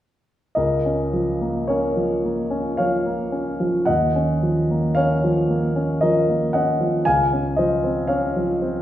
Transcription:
0.55 3.83 C#2 soft
0.55 1.65 A#4 soft
0.55 1.69 D#5 soft
0.85 1.30 C#4 soft
1.13 1.58 F3 soft
1.41 1.86 A#3 soft
1.68 2.14 C#4 soft
1.68 2.75 A#4 soft
1.68 2.77 C#5 soft
1.96 2.41 F3 soft
2.25 2.68 A#3 soft
2.51 2.95 C#4 soft
2.77 3.23 F3 soft
2.77 3.83 C#5 soft
2.77 3.87 F5 medium
3.06 3.49 A#3 soft
3.32 3.76 C#4 soft
3.60 3.87 F3 soft
3.85 7.02 D#2 soft
3.85 4.91 D#5 soft
3.85 4.94 F#5 medium
4.15 4.58 C#4 soft
4.43 4.85 F3 soft
4.71 5.12 A#3 soft
4.95 5.38 C#4 soft
4.95 5.97 C#5 soft
4.95 6.01 F5 medium
5.24 5.65 F3 soft
5.49 5.91 A#3 soft
5.76 6.18 C#4 soft
6.01 6.44 F3 soft
6.01 6.51 A#4 soft
6.01 6.53 D#5 soft
6.29 6.71 A#3 soft
6.53 6.96 C#4 soft
6.53 7.03 D#5 soft
6.53 7.06 F#5 medium
6.80 7.06 F3 soft
7.05 8.81 C#2 soft
7.05 7.54 F5 soft
7.05 7.57 G#5 medium
7.33 7.73 C#4 soft
7.57 7.99 F3 soft
7.57 8.06 C5 soft
7.57 8.08 D#5 soft
7.84 8.25 C4 soft
8.07 8.51 C#4 soft
8.07 8.81 C#5 soft
8.07 8.81 F5 medium
8.36 8.77 F3 soft
8.62 8.81 C4 soft

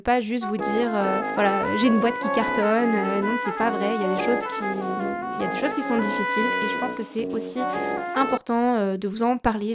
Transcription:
0.42 0.50 F#4 medium
0.58 0.81 C#2 medium
0.58 0.85 G#4 medium
0.58 kick medium
0.82 1.02 F4 medium
0.82 snare soft
0.92 snare soft
1.00 1.41 G#1 medium
1.00 1.24 A4 medium
1.00 snare soft
1.12 snare soft
1.22 1.39 G#4 medium
1.22 snare soft
1.33 snare soft
1.37 1.52 C#2 medium
1.37 1.43 B4 medium
1.37 kick soft
1.41 1.66 A4 medium
1.41 snare soft
1.63 1.86 B4 medium
1.63 snare soft
1.73 snare soft
1.81 2.12 G#1 medium
1.81 2.06 C#5 medium
1.81 kick medium
1.93 snare soft
2.04 2.25 B4 medium
2.04 snare soft
2.13 snare soft
2.20 2.60 F3 medium
2.20 2.60 C#4 medium
2.20 2.40 C#5 medium
2.20 snare soft
2.31 snare soft
2.38 2.61 B1 medium
2.38 2.64 B4 medium
2.38 kick medium
2.62 2.75 A4 medium
2.62 snare soft
2.71 snare soft
2.75 3.20 F#2 medium
2.75 2.84 A4 medium
2.80 3.05 G#4 medium
2.80 snare soft
2.91 snare soft
3.02 3.21 A4 medium
3.02 snare soft
3.11 snare soft
3.19 3.32 B1 medium
3.19 3.46 B4 medium
3.19 kick soft
3.19 snare soft
3.43 3.50 G#4 medium
3.43 snare soft
3.48 3.57 A4 medium
3.48 snare soft
3.56 3.66 G#4 medium
3.60 3.91 F#2 medium
3.60 kick medium
3.64 4.21 F#4 medium
3.72 snare soft
3.82 snare soft
3.91 snare soft
3.99 4.39 F#3 soft
3.99 4.39 D4 medium
3.99 snare soft
4.08 snare soft
4.15 4.38 C#2 medium
4.15 4.40 G#4 medium
4.15 kick medium
4.40 4.46 A4 medium
4.40 snare soft
4.44 4.53 B4 medium
4.49 4.59 A4 medium
4.49 snare soft
4.57 5.00 G#1 medium
4.57 snare soft
4.61 4.75 G#4 medium
4.70 snare soft
4.75 4.82 G#4 medium
4.80 5.01 F#4 medium
4.80 snare soft
4.90 snare soft
4.98 5.11 C#2 medium
4.98 5.24 F4 medium
4.98 kick medium
4.98 snare soft
5.22 5.42 F#4 medium
5.31 snare soft
5.39 5.71 G#1 medium
5.39 5.60 G#4 medium
5.39 kick medium
5.50 snare soft
5.60 5.73 G#4 medium
5.60 snare soft
5.68 5.81 A4 medium
5.68 snare soft
5.78 6.18 F3 soft
5.78 6.19 C#4 medium
5.78 6.00 G#4 medium
5.78 snare soft
5.86 snare soft
5.96 6.18 B1 medium
5.96 7.20 B4 loud
5.96 kick medium
6.08 snare soft
6.19 snare soft
6.28 snare soft
6.38 6.80 F#2 medium
6.38 snare soft
6.50 snare soft
6.61 snare soft
6.70 snare soft
6.78 6.90 B1 medium
6.78 kick medium
6.78 snare soft
6.90 snare soft
7.01 snare soft
7.10 snare soft
7.19 7.50 F#2 medium
7.19 kick medium
7.29 snare soft
7.39 snare soft
7.49 snare soft
7.57 7.97 F#3 soft
7.57 7.97 D4 medium
7.57 7.75 F#4 medium
7.57 snare soft
7.67 snare soft
7.74 7.97 C#2 medium
7.74 7.99 G#4 medium
7.74 kick medium
7.97 8.17 F4 medium
7.97 snare soft
8.08 snare soft
8.15 8.38 G#1 medium
8.15 8.38 A4 medium
8.15 snare soft
8.28 snare soft

